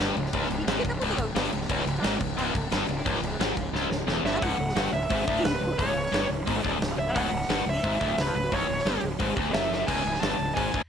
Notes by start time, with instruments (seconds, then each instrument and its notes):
0.00 fingered electric bass G1, distorted electric guitar G2
0.16 fingered electric bass C#1, distorted electric guitar C#2, crash
0.26 snare
0.33 fingered electric bass C#1, distorted electric guitar C#2, kick, crash
0.42 snare
0.50 fingered electric bass C#1, distorted electric guitar C#2, crash
0.67 fingered electric bass G#1, distorted electric guitar G#2, snare, crash
0.85 fingered electric bass C#1, distorted electric guitar C#2, kick, crash
1.01 fingered electric bass C#1, distorted electric guitar C#2, crash
1.18 fingered electric bass C#1, distorted electric guitar C#2, kick, crash
1.35 fingered electric bass G1, distorted electric guitar G2, snare, crash
1.52 fingered electric bass C#1, distorted electric guitar C#2, crash
1.61 snare
1.69 fingered electric bass C#1, distorted electric guitar C#2, kick, crash
1.79 snare
1.86 fingered electric bass C#1, distorted electric guitar C#2, crash
2.03 fingered electric bass G#1, distorted electric guitar G#2, snare, crash
2.20 fingered electric bass C#1, distorted electric guitar C#2, kick, crash
2.37 fingered electric bass C#1, distorted electric guitar C#2, crash
2.55 fingered electric bass C#1, distorted electric guitar C#2, kick, crash
2.72 fingered electric bass G1, distorted electric guitar G2, snare, crash
2.88 fingered electric bass C#1, distorted electric guitar C#2, crash
3.05 fingered electric bass C#1, distorted electric guitar C#2, kick, crash
3.16 snare
3.22 fingered electric bass C#1, distorted electric guitar C#2, crash
3.40 fingered electric bass G#1, distorted electric guitar G#2, snare, crash
3.57 fingered electric bass C#1, distorted electric guitar C#2, kick, crash
3.73 fingered electric bass C#1, distorted electric guitar C#2, snare
3.90 fingered electric bass C#1, distorted electric guitar C#2, snare
4.07 fingered electric bass E1, distorted electric guitar E2, snare
4.24 fingered electric bass G1, distorted electric guitar G2, lead electric guitar E5, snare
4.41 fingered electric bass C#1, distorted electric guitar C#2, lead electric guitar F#5, kick, open hi-hat
4.59 fingered electric bass C#1, distorted electric guitar C#2
4.69 snare
4.76 fingered electric bass G1, distorted electric guitar G2, snare, open hi-hat
4.93 fingered electric bass C#1, distorted electric guitar C#2, lead electric guitar E5
5.09 fingered electric bass G#1, distorted electric guitar G#2, kick, open hi-hat
5.27 fingered electric bass D1, distorted electric guitar D2, kick
5.44 fingered electric bass C#1, distorted electric guitar C#2, lead electric guitar B4, snare, open hi-hat
5.61 fingered electric bass C#1, distorted electric guitar C#2
5.78 fingered electric bass C#1, distorted electric guitar C#2, lead electric guitar C#5, kick, open hi-hat
5.95 fingered electric bass C#1, distorted electric guitar C#2
6.06 snare
6.12 fingered electric bass G1, distorted electric guitar G2, snare, open hi-hat
6.29 fingered electric bass C#1, distorted electric guitar C#2
6.46 fingered electric bass G#1, distorted electric guitar G#2, kick, open hi-hat
6.63 fingered electric bass D1, distorted electric guitar D2, kick
6.80 fingered electric bass C#1, distorted electric guitar C#2, snare, open hi-hat
6.97 fingered electric bass C#1, distorted electric guitar C#2, lead electric guitar E5
7.14 fingered electric bass C#1, distorted electric guitar C#2, lead electric guitar F#5, kick, open hi-hat
7.32 fingered electric bass C#1, distorted electric guitar C#2
7.42 snare
7.49 fingered electric bass G1, distorted electric guitar G2, snare, open hi-hat
7.66 fingered electric bass C#1, distorted electric guitar C#2, lead electric guitar E5
7.83 fingered electric bass G#1, distorted electric guitar G#2, kick, open hi-hat
8.00 fingered electric bass D1, distorted electric guitar D2, kick
8.18 fingered electric bass C#1, distorted electric guitar C#2, lead electric guitar B4, snare, open hi-hat
8.35 fingered electric bass C#1, distorted electric guitar C#2
8.52 fingered electric bass C#1, distorted electric guitar C#2, lead electric guitar C#5, kick, open hi-hat
8.69 fingered electric bass C#1, distorted electric guitar C#2
8.78 snare
8.85 fingered electric bass G1, distorted electric guitar G2, snare, open hi-hat
9.02 fingered electric bass C#1, distorted electric guitar C#2
9.19 fingered electric bass G#1, distorted electric guitar G#2, kick, open hi-hat
9.36 fingered electric bass D1, distorted electric guitar D2, kick
9.53 fingered electric bass F#1, distorted electric guitar F#2, lead electric guitar E5, snare, open hi-hat
9.72 snare
9.87 fingered electric bass C#1, distorted electric guitar C#2, lead electric guitar G#5, kick, splash, crash
10.05 fingered electric bass C#1, distorted electric guitar C#2
10.15 snare
10.21 fingered electric bass G1, distorted electric guitar G2, lead electric guitar A5, snare, open hi-hat
10.39 fingered electric bass C#1, distorted electric guitar C#2
10.55 fingered electric bass G#1, distorted electric guitar G#2, lead electric guitar G#5, kick, open hi-hat
10.74 fingered electric bass D1, distorted electric guitar D2, kick